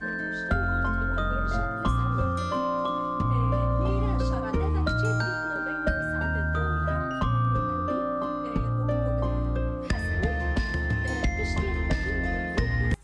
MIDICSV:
0, 0, Header, 1, 7, 480
1, 0, Start_track
1, 0, Tempo, 670391
1, 1327, Time_signature, 4, 2, 24, 8
1, 9266, End_track
2, 0, Start_track
2, 0, Title_t, "Glockenspiel"
2, 0, Program_c, 0, 9
2, 0, Note_on_c, 0, 91, 77
2, 335, Note_off_c, 0, 91, 0
2, 365, Note_on_c, 0, 89, 86
2, 845, Note_on_c, 0, 87, 69
2, 860, Note_off_c, 0, 89, 0
2, 1297, Note_off_c, 0, 87, 0
2, 1326, Note_on_c, 0, 86, 78
2, 1804, Note_on_c, 0, 84, 67
2, 1821, Note_off_c, 0, 86, 0
2, 2043, Note_on_c, 0, 86, 64
2, 2053, Note_off_c, 0, 84, 0
2, 2977, Note_off_c, 0, 86, 0
2, 3488, Note_on_c, 0, 89, 81
2, 3725, Note_on_c, 0, 91, 79
2, 3735, Note_off_c, 0, 89, 0
2, 4202, Note_off_c, 0, 91, 0
2, 4210, Note_on_c, 0, 91, 90
2, 4660, Note_off_c, 0, 91, 0
2, 4689, Note_on_c, 0, 87, 65
2, 5177, Note_on_c, 0, 86, 74
2, 5182, Note_off_c, 0, 87, 0
2, 6822, Note_off_c, 0, 86, 0
2, 7090, Note_on_c, 0, 93, 90
2, 7571, Note_off_c, 0, 93, 0
2, 7580, Note_on_c, 0, 93, 78
2, 8050, Note_on_c, 0, 96, 85
2, 8067, Note_off_c, 0, 93, 0
2, 8530, Note_on_c, 0, 93, 70
2, 8542, Note_off_c, 0, 96, 0
2, 9010, Note_on_c, 0, 94, 98
2, 9022, Note_off_c, 0, 93, 0
2, 9266, Note_off_c, 0, 94, 0
2, 9266, End_track
3, 0, Start_track
3, 0, Title_t, "Ukulele"
3, 0, Program_c, 1, 24
3, 0, Note_on_c, 1, 75, 73
3, 0, Note_on_c, 1, 77, 59
3, 0, Note_on_c, 1, 84, 66
3, 353, Note_off_c, 1, 77, 0
3, 362, Note_on_c, 1, 77, 75
3, 363, Note_off_c, 1, 75, 0
3, 596, Note_off_c, 1, 84, 0
3, 605, Note_on_c, 1, 84, 71
3, 841, Note_on_c, 1, 75, 61
3, 1074, Note_off_c, 1, 77, 0
3, 1082, Note_on_c, 1, 77, 64
3, 1314, Note_off_c, 1, 84, 0
3, 1322, Note_on_c, 1, 84, 82
3, 1324, Note_off_c, 1, 75, 0
3, 1324, Note_off_c, 1, 77, 0
3, 1561, Note_on_c, 1, 72, 68
3, 1798, Note_on_c, 1, 74, 67
3, 2028, Note_off_c, 1, 84, 0
3, 2037, Note_on_c, 1, 84, 66
3, 2512, Note_off_c, 1, 74, 0
3, 2521, Note_on_c, 1, 74, 65
3, 2524, Note_off_c, 1, 72, 0
3, 2750, Note_off_c, 1, 84, 0
3, 2758, Note_on_c, 1, 84, 68
3, 3005, Note_on_c, 1, 72, 61
3, 3242, Note_off_c, 1, 72, 0
3, 3243, Note_off_c, 1, 84, 0
3, 3244, Note_off_c, 1, 74, 0
3, 3245, Note_on_c, 1, 70, 74
3, 3482, Note_on_c, 1, 75, 68
3, 3724, Note_on_c, 1, 82, 74
3, 4191, Note_off_c, 1, 75, 0
3, 4199, Note_on_c, 1, 75, 81
3, 4205, Note_off_c, 1, 70, 0
3, 4438, Note_off_c, 1, 82, 0
3, 4446, Note_on_c, 1, 82, 69
3, 4684, Note_on_c, 1, 70, 62
3, 4912, Note_off_c, 1, 75, 0
3, 4920, Note_on_c, 1, 75, 59
3, 5160, Note_off_c, 1, 82, 0
3, 5163, Note_off_c, 1, 75, 0
3, 5163, Note_on_c, 1, 84, 83
3, 5165, Note_off_c, 1, 70, 0
3, 5401, Note_on_c, 1, 72, 59
3, 5640, Note_on_c, 1, 74, 68
3, 5873, Note_off_c, 1, 84, 0
3, 5882, Note_on_c, 1, 84, 65
3, 6352, Note_off_c, 1, 74, 0
3, 6361, Note_on_c, 1, 74, 62
3, 6363, Note_off_c, 1, 72, 0
3, 6595, Note_off_c, 1, 84, 0
3, 6603, Note_on_c, 1, 84, 65
3, 6840, Note_on_c, 1, 72, 60
3, 7083, Note_off_c, 1, 72, 0
3, 7083, Note_off_c, 1, 74, 0
3, 7084, Note_off_c, 1, 84, 0
3, 7088, Note_on_c, 1, 75, 76
3, 7321, Note_on_c, 1, 77, 65
3, 7563, Note_on_c, 1, 84, 75
3, 8030, Note_off_c, 1, 77, 0
3, 8038, Note_on_c, 1, 77, 77
3, 8047, Note_off_c, 1, 75, 0
3, 8271, Note_off_c, 1, 84, 0
3, 8279, Note_on_c, 1, 84, 70
3, 8518, Note_on_c, 1, 75, 68
3, 8748, Note_off_c, 1, 77, 0
3, 8757, Note_on_c, 1, 77, 65
3, 8994, Note_off_c, 1, 84, 0
3, 9001, Note_off_c, 1, 77, 0
3, 9002, Note_off_c, 1, 75, 0
3, 9002, Note_on_c, 1, 84, 82
3, 9244, Note_on_c, 1, 72, 59
3, 9266, Note_off_c, 1, 72, 0
3, 9266, Note_off_c, 1, 84, 0
3, 9266, End_track
4, 0, Start_track
4, 0, Title_t, "Steel-string acoustic guitar"
4, 0, Program_c, 2, 25
4, 0, Note_on_c, 2, 41, 58
4, 0, Note_on_c, 2, 53, 50
4, 0, Note_on_c, 2, 57, 48
4, 0, Note_on_c, 2, 63, 49
4, 0, Note_on_c, 2, 65, 51
4, 125, Note_off_c, 2, 63, 0
4, 134, Note_on_c, 2, 63, 47
4, 373, Note_on_c, 2, 48, 61
4, 609, Note_off_c, 2, 57, 0
4, 619, Note_on_c, 2, 57, 53
4, 848, Note_off_c, 2, 41, 0
4, 851, Note_on_c, 2, 43, 55
4, 1089, Note_off_c, 2, 43, 0
4, 1093, Note_on_c, 2, 45, 51
4, 1300, Note_off_c, 2, 53, 0
4, 1302, Note_off_c, 2, 48, 0
4, 1302, Note_off_c, 2, 63, 0
4, 1305, Note_off_c, 2, 57, 0
4, 1330, Note_off_c, 2, 45, 0
4, 1334, Note_on_c, 2, 46, 61
4, 1336, Note_off_c, 2, 65, 0
4, 1337, Note_on_c, 2, 60, 49
4, 1570, Note_off_c, 2, 60, 0
4, 1578, Note_on_c, 2, 60, 52
4, 1698, Note_off_c, 2, 60, 0
4, 1698, Note_on_c, 2, 62, 42
4, 1813, Note_on_c, 2, 53, 53
4, 1821, Note_on_c, 2, 60, 54
4, 2052, Note_off_c, 2, 62, 0
4, 2060, Note_on_c, 2, 62, 55
4, 2290, Note_off_c, 2, 46, 0
4, 2291, Note_on_c, 2, 41, 62
4, 2525, Note_off_c, 2, 60, 0
4, 2534, Note_on_c, 2, 60, 49
4, 2759, Note_off_c, 2, 53, 0
4, 2765, Note_off_c, 2, 62, 0
4, 2767, Note_on_c, 2, 53, 50
4, 2774, Note_on_c, 2, 62, 54
4, 3218, Note_off_c, 2, 53, 0
4, 3221, Note_off_c, 2, 62, 0
4, 3222, Note_off_c, 2, 60, 0
4, 3249, Note_off_c, 2, 41, 0
4, 3251, Note_on_c, 2, 51, 59
4, 3258, Note_on_c, 2, 63, 48
4, 3488, Note_on_c, 2, 65, 59
4, 3613, Note_off_c, 2, 65, 0
4, 3613, Note_on_c, 2, 67, 48
4, 3726, Note_off_c, 2, 63, 0
4, 3732, Note_on_c, 2, 58, 53
4, 3735, Note_on_c, 2, 63, 49
4, 3967, Note_off_c, 2, 67, 0
4, 3975, Note_on_c, 2, 67, 58
4, 4217, Note_on_c, 2, 46, 57
4, 4450, Note_off_c, 2, 63, 0
4, 4453, Note_on_c, 2, 60, 52
4, 4570, Note_off_c, 2, 60, 0
4, 4691, Note_off_c, 2, 46, 0
4, 4694, Note_on_c, 2, 50, 54
4, 4928, Note_off_c, 2, 50, 0
4, 4931, Note_on_c, 2, 48, 53
4, 5140, Note_off_c, 2, 58, 0
4, 5142, Note_off_c, 2, 67, 0
4, 5169, Note_off_c, 2, 48, 0
4, 5169, Note_off_c, 2, 51, 0
4, 5173, Note_on_c, 2, 46, 60
4, 5176, Note_on_c, 2, 60, 47
4, 5415, Note_on_c, 2, 62, 48
4, 5653, Note_on_c, 2, 53, 52
4, 5655, Note_off_c, 2, 60, 0
4, 5658, Note_on_c, 2, 60, 48
4, 5885, Note_off_c, 2, 62, 0
4, 5893, Note_on_c, 2, 62, 50
4, 6129, Note_off_c, 2, 46, 0
4, 6130, Note_on_c, 2, 41, 54
4, 6375, Note_off_c, 2, 60, 0
4, 6378, Note_on_c, 2, 60, 46
4, 6609, Note_off_c, 2, 53, 0
4, 6610, Note_off_c, 2, 62, 0
4, 6612, Note_on_c, 2, 53, 56
4, 6619, Note_on_c, 2, 62, 47
4, 7063, Note_off_c, 2, 62, 0
4, 7088, Note_off_c, 2, 41, 0
4, 7097, Note_off_c, 2, 53, 0
4, 7097, Note_on_c, 2, 41, 53
4, 7100, Note_off_c, 2, 60, 0
4, 7100, Note_on_c, 2, 53, 48
4, 7103, Note_on_c, 2, 57, 46
4, 7106, Note_on_c, 2, 63, 48
4, 7115, Note_on_c, 2, 69, 56
4, 7323, Note_off_c, 2, 63, 0
4, 7332, Note_on_c, 2, 63, 50
4, 7562, Note_off_c, 2, 57, 0
4, 7564, Note_off_c, 2, 53, 0
4, 7567, Note_on_c, 2, 53, 53
4, 7571, Note_on_c, 2, 57, 48
4, 7801, Note_off_c, 2, 63, 0
4, 7803, Note_on_c, 2, 60, 54
4, 7929, Note_off_c, 2, 60, 0
4, 7929, Note_on_c, 2, 63, 42
4, 8045, Note_on_c, 2, 48, 58
4, 8281, Note_off_c, 2, 57, 0
4, 8289, Note_on_c, 2, 57, 53
4, 8514, Note_off_c, 2, 53, 0
4, 8522, Note_off_c, 2, 63, 0
4, 8523, Note_on_c, 2, 53, 60
4, 8525, Note_off_c, 2, 48, 0
4, 8530, Note_on_c, 2, 63, 51
4, 8976, Note_off_c, 2, 53, 0
4, 8979, Note_off_c, 2, 57, 0
4, 8979, Note_off_c, 2, 63, 0
4, 8992, Note_off_c, 2, 69, 0
4, 8999, Note_on_c, 2, 46, 66
4, 9006, Note_on_c, 2, 53, 51
4, 9007, Note_on_c, 2, 60, 51
4, 9012, Note_off_c, 2, 41, 0
4, 9012, Note_on_c, 2, 62, 52
4, 9019, Note_on_c, 2, 65, 56
4, 9233, Note_off_c, 2, 62, 0
4, 9241, Note_on_c, 2, 62, 51
4, 9266, Note_off_c, 2, 46, 0
4, 9266, Note_off_c, 2, 53, 0
4, 9266, Note_off_c, 2, 60, 0
4, 9266, Note_off_c, 2, 62, 0
4, 9266, Note_off_c, 2, 65, 0
4, 9266, End_track
5, 0, Start_track
5, 0, Title_t, "Twelve-string acoustic guitar"
5, 0, Program_c, 3, 25
5, 7087, Note_on_c, 3, 41, 70
5, 7091, Note_on_c, 3, 48, 66
5, 7093, Note_on_c, 3, 51, 74
5, 7097, Note_on_c, 3, 57, 68
5, 7097, Note_on_c, 3, 60, 80
5, 7102, Note_on_c, 3, 65, 79
5, 7312, Note_off_c, 3, 51, 0
5, 7319, Note_off_c, 3, 57, 0
5, 7320, Note_on_c, 3, 51, 49
5, 7327, Note_off_c, 3, 41, 0
5, 7327, Note_off_c, 3, 60, 0
5, 7327, Note_on_c, 3, 57, 52
5, 7328, Note_off_c, 3, 65, 0
5, 7329, Note_off_c, 3, 48, 0
5, 7336, Note_on_c, 3, 60, 51
5, 7337, Note_on_c, 3, 65, 58
5, 7435, Note_off_c, 3, 65, 0
5, 7441, Note_off_c, 3, 60, 0
5, 7443, Note_off_c, 3, 51, 0
5, 7444, Note_on_c, 3, 65, 46
5, 7447, Note_off_c, 3, 57, 0
5, 7449, Note_on_c, 3, 60, 46
5, 7455, Note_on_c, 3, 57, 44
5, 7459, Note_on_c, 3, 51, 35
5, 7562, Note_on_c, 3, 41, 60
5, 7563, Note_off_c, 3, 51, 0
5, 7565, Note_off_c, 3, 65, 0
5, 7566, Note_off_c, 3, 57, 0
5, 7567, Note_off_c, 3, 60, 0
5, 7568, Note_on_c, 3, 48, 62
5, 7574, Note_on_c, 3, 57, 67
5, 7577, Note_on_c, 3, 65, 67
5, 7676, Note_off_c, 3, 65, 0
5, 7684, Note_off_c, 3, 41, 0
5, 7685, Note_on_c, 3, 65, 47
5, 7687, Note_off_c, 3, 48, 0
5, 7688, Note_off_c, 3, 57, 0
5, 7691, Note_on_c, 3, 60, 43
5, 7697, Note_on_c, 3, 57, 44
5, 7704, Note_on_c, 3, 51, 37
5, 7792, Note_off_c, 3, 51, 0
5, 7801, Note_on_c, 3, 51, 45
5, 7802, Note_off_c, 3, 57, 0
5, 7805, Note_off_c, 3, 65, 0
5, 7808, Note_off_c, 3, 60, 0
5, 7810, Note_on_c, 3, 57, 52
5, 7817, Note_on_c, 3, 60, 48
5, 7824, Note_on_c, 3, 65, 50
5, 7917, Note_off_c, 3, 65, 0
5, 7923, Note_off_c, 3, 51, 0
5, 7925, Note_on_c, 3, 65, 46
5, 7926, Note_off_c, 3, 60, 0
5, 7928, Note_off_c, 3, 57, 0
5, 7934, Note_on_c, 3, 60, 43
5, 7941, Note_on_c, 3, 57, 39
5, 7947, Note_on_c, 3, 51, 38
5, 8273, Note_off_c, 3, 51, 0
5, 8282, Note_on_c, 3, 51, 47
5, 8285, Note_off_c, 3, 57, 0
5, 8285, Note_off_c, 3, 65, 0
5, 8290, Note_off_c, 3, 60, 0
5, 8294, Note_on_c, 3, 57, 47
5, 8298, Note_on_c, 3, 60, 55
5, 8303, Note_on_c, 3, 65, 51
5, 8395, Note_off_c, 3, 65, 0
5, 8404, Note_off_c, 3, 51, 0
5, 8404, Note_on_c, 3, 65, 49
5, 8405, Note_off_c, 3, 60, 0
5, 8410, Note_off_c, 3, 57, 0
5, 8414, Note_on_c, 3, 60, 36
5, 8417, Note_on_c, 3, 57, 34
5, 8422, Note_on_c, 3, 51, 34
5, 8518, Note_off_c, 3, 51, 0
5, 8523, Note_off_c, 3, 57, 0
5, 8524, Note_on_c, 3, 41, 59
5, 8525, Note_off_c, 3, 60, 0
5, 8525, Note_off_c, 3, 65, 0
5, 8527, Note_on_c, 3, 48, 60
5, 8527, Note_on_c, 3, 51, 66
5, 8532, Note_on_c, 3, 57, 68
5, 8534, Note_on_c, 3, 60, 71
5, 8535, Note_on_c, 3, 65, 75
5, 8752, Note_off_c, 3, 51, 0
5, 8760, Note_on_c, 3, 51, 52
5, 8761, Note_off_c, 3, 57, 0
5, 8765, Note_off_c, 3, 41, 0
5, 8765, Note_off_c, 3, 60, 0
5, 8766, Note_off_c, 3, 48, 0
5, 8770, Note_off_c, 3, 65, 0
5, 8770, Note_on_c, 3, 57, 53
5, 8774, Note_on_c, 3, 60, 58
5, 8778, Note_on_c, 3, 65, 60
5, 9003, Note_off_c, 3, 51, 0
5, 9004, Note_on_c, 3, 46, 72
5, 9007, Note_off_c, 3, 60, 0
5, 9008, Note_off_c, 3, 57, 0
5, 9008, Note_off_c, 3, 65, 0
5, 9010, Note_on_c, 3, 50, 68
5, 9011, Note_on_c, 3, 53, 76
5, 9015, Note_on_c, 3, 58, 71
5, 9015, Note_on_c, 3, 60, 77
5, 9016, Note_on_c, 3, 65, 76
5, 9235, Note_off_c, 3, 53, 0
5, 9240, Note_off_c, 3, 58, 0
5, 9244, Note_on_c, 3, 53, 46
5, 9245, Note_off_c, 3, 46, 0
5, 9247, Note_off_c, 3, 60, 0
5, 9248, Note_off_c, 3, 50, 0
5, 9251, Note_off_c, 3, 65, 0
5, 9266, Note_off_c, 3, 53, 0
5, 9266, End_track
6, 0, Start_track
6, 0, Title_t, "Upright bass"
6, 0, Program_c, 4, 32
6, 365, Note_on_c, 4, 29, 80
6, 1155, Note_off_c, 4, 29, 0
6, 1329, Note_on_c, 4, 34, 89
6, 1525, Note_off_c, 4, 34, 0
6, 1568, Note_on_c, 4, 41, 69
6, 1765, Note_off_c, 4, 41, 0
6, 2290, Note_on_c, 4, 34, 85
6, 3077, Note_off_c, 4, 34, 0
6, 3250, Note_on_c, 4, 39, 85
6, 3446, Note_off_c, 4, 39, 0
6, 3490, Note_on_c, 4, 34, 69
6, 3686, Note_off_c, 4, 34, 0
6, 4203, Note_on_c, 4, 39, 82
6, 4993, Note_off_c, 4, 39, 0
6, 5167, Note_on_c, 4, 34, 88
6, 5364, Note_off_c, 4, 34, 0
6, 5408, Note_on_c, 4, 41, 69
6, 5604, Note_off_c, 4, 41, 0
6, 6126, Note_on_c, 4, 34, 77
6, 6914, Note_off_c, 4, 34, 0
6, 7091, Note_on_c, 4, 29, 91
6, 7286, Note_off_c, 4, 29, 0
6, 7326, Note_on_c, 4, 36, 74
6, 7523, Note_off_c, 4, 36, 0
6, 8052, Note_on_c, 4, 29, 78
6, 8838, Note_off_c, 4, 29, 0
6, 9006, Note_on_c, 4, 34, 89
6, 9203, Note_off_c, 4, 34, 0
6, 9244, Note_on_c, 4, 41, 73
6, 9266, Note_off_c, 4, 41, 0
6, 9266, End_track
7, 0, Start_track
7, 0, Title_t, "Drums"
7, 7091, Note_on_c, 9, 36, 91
7, 7091, Note_on_c, 9, 43, 67
7, 7162, Note_off_c, 9, 36, 0
7, 7162, Note_off_c, 9, 43, 0
7, 7328, Note_on_c, 9, 43, 68
7, 7400, Note_off_c, 9, 43, 0
7, 7567, Note_on_c, 9, 38, 69
7, 7570, Note_on_c, 9, 36, 93
7, 7639, Note_off_c, 9, 38, 0
7, 7642, Note_off_c, 9, 36, 0
7, 7689, Note_on_c, 9, 43, 67
7, 7761, Note_off_c, 9, 43, 0
7, 7807, Note_on_c, 9, 47, 64
7, 7879, Note_off_c, 9, 47, 0
7, 8046, Note_on_c, 9, 43, 61
7, 8049, Note_on_c, 9, 36, 84
7, 8118, Note_off_c, 9, 43, 0
7, 8121, Note_off_c, 9, 36, 0
7, 8288, Note_on_c, 9, 43, 77
7, 8360, Note_off_c, 9, 43, 0
7, 8527, Note_on_c, 9, 38, 74
7, 8527, Note_on_c, 9, 43, 74
7, 8529, Note_on_c, 9, 36, 99
7, 8599, Note_off_c, 9, 38, 0
7, 8599, Note_off_c, 9, 43, 0
7, 8601, Note_off_c, 9, 36, 0
7, 9007, Note_on_c, 9, 43, 69
7, 9008, Note_on_c, 9, 36, 88
7, 9078, Note_off_c, 9, 43, 0
7, 9080, Note_off_c, 9, 36, 0
7, 9266, End_track
0, 0, End_of_file